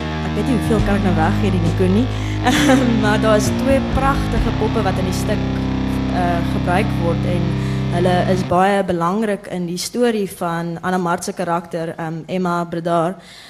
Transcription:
0.00 0.75 D#2 loud
0.00 0.78 D#3 medium
0.00 0.78 A#3 loud
0.00 0.78 D#4 loud
0.36 closed hi-hat medium
0.79 2.50 G#1 loud
0.79 2.53 G#2 loud
0.79 2.53 D#3 loud
0.79 2.54 G#3 loud
0.79 kick loud
0.79 closed hi-hat loud
1.01 closed hi-hat soft
1.23 closed hi-hat medium
1.45 closed hi-hat soft
1.66 snare loud
1.66 closed hi-hat loud
2.11 closed hi-hat medium
2.54 3.41 C2 loud
2.54 3.43 C3 loud
2.54 3.43 G3 loud
2.54 3.43 C4 loud
2.54 snare medium
3.00 high tom medium
3.45 3.87 A#1 loud
3.45 3.89 A#2 medium
3.45 3.89 F3 medium
3.45 3.89 A#3 medium
3.45 mid tom loud
3.69 mid tom medium
3.90 4.33 G#1 loud
3.90 4.35 G#2 loud
3.90 4.35 D#3 loud
3.90 4.35 G#3 loud
3.90 floor tom loud
4.14 floor tom medium
4.36 8.37 C1 loud
4.36 8.41 C2 loud
4.36 8.43 G2 loud
4.36 8.44 C3 loud
4.36 kick loud
4.36 crash medium

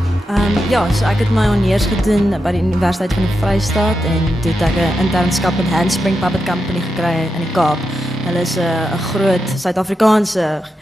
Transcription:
0.00 0.17 F1 medium
0.00 0.13 F2 medium
0.00 snare soft
0.36 0.86 F1 medium
0.36 0.90 F2 medium
0.36 kick loud
0.54 snare loud
0.54 crash medium
0.90 1.40 G#1 medium
0.90 1.44 G#2 medium
0.90 kick loud
1.26 crash medium
1.44 1.78 A#1 medium
1.44 1.80 A#2 loud
1.44 kick loud
1.81 1.98 F1 loud
1.81 1.99 F2 loud
1.81 kick loud
1.99 2.16 F1 medium
1.99 2.18 F2 medium
1.99 kick loud
1.99 crash medium
2.18 2.52 F1 medium
2.18 2.48 F2 medium
2.55 2.89 F1 medium
2.55 2.85 F2 medium
2.73 crash medium
3.11 3.64 G#1 medium
3.11 3.67 G#2 loud
3.11 kick loud
3.49 kick medium
3.69 4.23 D#2 medium
3.69 4.26 D#3 loud
3.88 mid tom medium
4.08 mid tom medium
4.27 4.45 A#1 medium
4.27 4.46 A#2 loud
4.27 kick medium
4.46 4.65 G#1 medium
4.46 4.66 G#2 loud
4.66 9.44 C1 medium
4.66 9.47 C2 medium
4.66 9.49 G2 medium
4.66 kick loud
4.66 crash medium
4.70 9.51 C3 loud

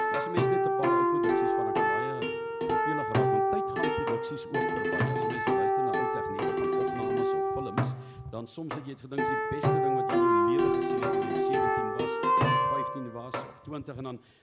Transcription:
0.00 1.08 A4 medium
0.14 darbuka ka medium
0.37 1.29 G4 medium
0.37 frame drum medium
0.83 2.17 F4 medium
0.83 frame drum medium
1.23 1.75 A4 medium
1.29 2.54 G4 medium
1.75 2.28 A4 medium
1.75 frame drum medium
2.22 2.60 A#4 medium
2.61 2.75 A#4 medium
2.69 3.76 A4 medium
3.15 4.40 G4 medium
3.15 frame drum medium
3.76 3.89 A4 medium
3.83 4.60 A#4 medium
4.07 frame drum medium
4.54 4.61 A4 medium
4.61 4.68 A4 medium
4.69 4.76 A4 medium
4.76 4.84 A4 soft
4.85 4.92 A4 medium
4.92 4.98 A4 medium
4.98 5.07 A4 medium
4.98 frame drum medium
5.07 5.15 A4 soft
5.15 5.22 A4 medium
5.22 5.30 A4 medium
5.30 5.93 A4 medium
5.47 6.42 G4 medium
5.47 frame drum medium
5.93 7.11 A4 medium
6.39 6.49 G4 medium
6.39 frame drum medium
6.49 6.57 G4 soft
6.57 6.63 G4 medium
6.64 6.72 G4 soft
6.72 6.80 G4 soft
6.80 6.87 G4 soft
6.87 6.95 G4 soft
6.96 7.02 G4 soft
7.02 7.10 G4 soft
7.10 7.17 G4 soft
7.17 8.42 G4 medium
7.78 frame drum medium
8.71 frame drum medium
9.18 10.35 A4 medium
9.63 10.58 G4 medium
9.63 frame drum medium
9.63 darbuka dum medium
10.09 11.47 F4 medium
10.09 darbuka tek medium
10.09 frame drum medium
10.59 10.65 G4 medium
10.66 10.73 G4 medium
10.74 10.81 G4 medium
10.82 10.89 G4 medium
10.90 10.97 G4 medium
10.98 11.04 G4 soft
11.03 11.12 G4 medium
11.03 darbuka tek medium
11.03 frame drum medium
11.13 11.21 G4 medium
11.22 11.30 G4 medium
11.30 11.35 G4 medium
11.35 12.61 G4 medium
11.53 12.05 A4 medium
11.99 13.12 A#4 medium
12.23 12.37 C5 medium
12.37 13.43 C5 medium
12.37 frame drum medium
12.42 14.06 D5 medium
12.42 darbuka dum medium
12.88 darbuka ka soft
13.34 darbuka tek medium
13.34 frame drum medium

